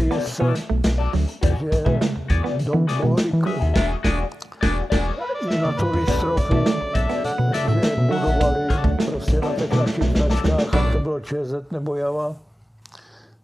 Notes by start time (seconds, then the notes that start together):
0.11 B3 F#4 A4 D5, snare, closed hi-hat
0.26 B2, muted clean electric guitar stroke, closed hi-hat
0.40 B2 B3 F#4 A4 D5
0.55 muted clean electric guitar stroke, snare, closed hi-hat
0.69 B1 A3, muted clean electric guitar stroke
0.84 B1, muted clean electric guitar stroke, snare, closed hi-hat
0.98 F#4 A4 D5
1.13 D2 F#3, muted clean electric guitar stroke, snare, open hi-hat
1.28 muted clean electric guitar stroke, closed hi-hat
1.41 E2 E3 F#4 G#4 D5, kick, closed hi-hat
1.56 muted clean electric guitar stroke
1.71 muted clean electric guitar stroke, kick, closed hi-hat
1.85 B2 G#3 F#4 G#4 E5, kick
2.00 G#3, muted clean electric guitar stroke, snare, closed hi-hat
2.14 E2, muted clean electric guitar stroke
2.28 E2 F#4 G#4 D5, kick, closed hi-hat
2.43 B3 F#4 G#4 D5, snare
2.58 E3, muted clean electric guitar stroke, closed hi-hat
2.73 E3 B3, muted clean electric guitar stroke
2.87 F#4 G#4 D5, muted clean electric guitar stroke, snare, closed hi-hat
3.02 B2 G#3, muted clean electric guitar stroke
3.17 muted clean electric guitar stroke, snare, closed hi-hat
3.31 E3, muted clean electric guitar stroke
3.45 F#3 F#4 G#4 E5, open hi-hat
3.60 D#2 F#4 G#4 E5, closed hi-hat
3.74 E1 D4 F#4 G#4 E5, kick, snare, crash
4.03 E1 D4 F#4 G#4 D5, kick, snare
4.61 E1 D4 F#4 G#4 D5, kick, snare
4.90 E1 D4 F#4 G#4 D5, kick, snare, crash
5.21 B4
5.35 D5
5.49 E5, snare
5.64 D5, high tom
5.78 B4, mid tom
5.94 floor tom
6.08 B1 C#3 D3 F#3 A3 B3 F#4 A4 D5, kick, closed hi-hat
6.23 muted clean electric guitar stroke
6.37 D5, muted clean electric guitar stroke, kick, closed hi-hat
6.51 B2 A3 F#4 A4 E5, kick
6.66 A3, muted clean electric guitar stroke, snare, closed hi-hat
6.80 B1, muted clean electric guitar stroke
6.94 B1 F#4 A4 D5 E5, kick, closed hi-hat
7.09 B3 F#4 A4 D5, snare, closed hi-hat
7.24 B2 A4 D5 F#5, muted clean electric guitar stroke, closed hi-hat
7.38 B2 B3, muted clean electric guitar stroke
7.52 F#4 A4 D5 E5, muted clean electric guitar stroke, snare, closed hi-hat
7.67 A2 A3 E5, muted clean electric guitar stroke
7.82 muted clean electric guitar stroke, snare, closed hi-hat
7.97 B2, muted clean electric guitar stroke
8.11 F#3 F#4 A4 E5 F#5, open hi-hat
8.26 A#1 F#4 A4 E5, closed hi-hat
8.41 B1 B3, kick, closed hi-hat
8.69 F#4 A4 D5, muted clean electric guitar stroke, kick, closed hi-hat
8.84 D2 A3, kick
8.98 A3, muted clean electric guitar stroke, snare, closed hi-hat
9.13 B1, muted clean electric guitar stroke
9.28 B1, kick, closed hi-hat
9.42 B3 F#4 A4 D5, snare, closed hi-hat
9.57 B2, muted clean electric guitar stroke, snare
9.71 B2 B3 F#4 A4 D5, snare
9.86 muted clean electric guitar stroke, snare
10.01 B1 A3, muted clean electric guitar stroke, snare
10.15 B1, muted clean electric guitar stroke, snare
10.30 F#4 A4 D5, snare
10.44 D2 F#3, muted clean electric guitar stroke, snare
10.58 muted clean electric guitar stroke, snare
10.73 B1 D3 F#3 A3 C#4 D4 F#4 A4 B4 D5, kick, crash